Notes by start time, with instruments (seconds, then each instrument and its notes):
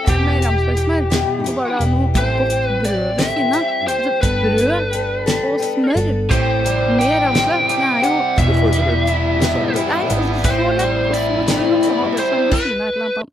0.06 picked electric bass E1, twelve-string acoustic guitar E2 B2 E3 G3 B3 G4, lead electric guitar G4, kick, closed hi-hat
0.41 twelve-string acoustic guitar E3 G3 B3 G4, closed hi-hat
0.75 twelve-string acoustic guitar E3 G3 B3 G4, closed hi-hat
1.10 twelve-string acoustic guitar E2 B2 E3 G3 B3 G4, snare, closed hi-hat
1.44 twelve-string acoustic guitar E3 G3 B3 G4, closed hi-hat
1.79 picked electric bass E1, twelve-string acoustic guitar E3 G3 B3 G4, closed hi-hat
2.14 picked electric bass A1, twelve-string acoustic guitar A2 E3 G3 C4 G4, lead electric guitar C5, kick, closed hi-hat
2.49 twelve-string acoustic guitar G3 C4 G4, closed hi-hat
2.67 lead electric guitar B4
2.84 twelve-string acoustic guitar E3 G3 C4 G4, lead electric guitar D5, closed hi-hat
3.18 twelve-string acoustic guitar A2 E3 G3 C4 G4, lead electric guitar E5, snare, closed hi-hat
3.52 twelve-string acoustic guitar E3 G3 C4 G4, closed hi-hat
3.87 twelve-string acoustic guitar G3 C4 G4, lead electric guitar C5, closed hi-hat
4.21 picked electric bass G1, twelve-string acoustic guitar G3 B3 D4 A4, lead electric guitar B4, kick, closed hi-hat
4.57 twelve-string acoustic guitar B3 D4 A4, closed hi-hat
4.91 twelve-string acoustic guitar G3 B3 D4 A4, closed hi-hat
5.26 twelve-string acoustic guitar G3 B3 D4 A4, snare, closed hi-hat
5.59 twelve-string acoustic guitar G3 B3 D4 A4, closed hi-hat
5.94 picked electric bass G1, twelve-string acoustic guitar B3 D4 A4, closed hi-hat
6.29 picked electric bass A1, twelve-string acoustic guitar A2 E3 G3 C4 G4, lead electric guitar C5, kick, closed hi-hat
6.64 twelve-string acoustic guitar G3 C4 G4, closed hi-hat
6.99 twelve-string acoustic guitar E3 G3 C4 G4, lead electric guitar G5, closed hi-hat
7.34 twelve-string acoustic guitar A2 E3 G3 C4 G4, snare, closed hi-hat
7.68 twelve-string acoustic guitar E3 G3 C4 G4, closed hi-hat
8.02 twelve-string acoustic guitar G3 C4 G4, lead electric guitar F#5, closed hi-hat
8.36 picked electric bass E1, twelve-string acoustic guitar E2 B2 E3 G3 B3 E4, lead electric guitar E5, kick, closed hi-hat
8.71 twelve-string acoustic guitar E3 G3 B3 E4, closed hi-hat
9.05 twelve-string acoustic guitar E3 G3 B3 E4, closed hi-hat
9.40 twelve-string acoustic guitar E2 B2 E3 G3 B3 E4, snare, closed hi-hat
9.73 twelve-string acoustic guitar E3 G3 B3 E4, closed hi-hat
10.08 picked electric bass G#1, twelve-string acoustic guitar E3 G3 B3 E4, closed hi-hat
10.44 picked electric bass A1, twelve-string acoustic guitar A2 E3 G3 C4 E4, lead electric guitar C5, kick, closed hi-hat
10.78 twelve-string acoustic guitar G3 C4 E4, closed hi-hat
11.12 twelve-string acoustic guitar E3 G3 C4 E4, lead electric guitar D5, closed hi-hat
11.47 twelve-string acoustic guitar A2 E3 G3 C4 E4, snare, closed hi-hat
11.81 twelve-string acoustic guitar E3 G3 C4 E4, closed hi-hat
12.17 twelve-string acoustic guitar G3 C4 E4, lead electric guitar C5, closed hi-hat
12.51 lead electric guitar B4, kick, crash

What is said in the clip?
Uh, Med ramsløksmør. Mm. Og bare da noe godt brød ved siden av. Mm. Altså, brød og smør med ramsløk, det er jo Det får jo ikke blitt noe særlig bedre Nei, enn det. altså så lett og så Mm. utrolig godt å ha det som ved siden av et eller annet.